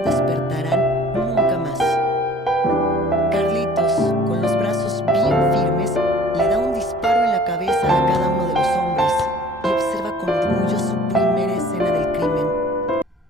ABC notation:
X:1
M:4/4
L:1/8
Q:"Swing" 1/4=92
K:Ddor
V:1 name="Grand piano"
[Gd] z [Ge] [Fd] [Ge] [_Bg]2 [=Bg]- | [Bg] [Ge] [Gd] [Ge]2 [Fd]2 [Ge] | [Af]2 [Fd] [Ge]2 [Af]2 [_Bg] | [ca]2 [cg] [ca]2 [Ec]2 [Fd]- |
[Fd]2 [Ge]2 [Fd] [DB]2 [Ec] |]
V:2 name="Grand piano" clef=bass
[_B,,C,De]4 [CE]4 | [E,,E,G,D]4 [A,,^C,G,A,]4 | [D,,D,F,C]8 | [D,,D,F,C]8 |
[G,,B,,F,A,]3 [G,D]4- [G,D] |]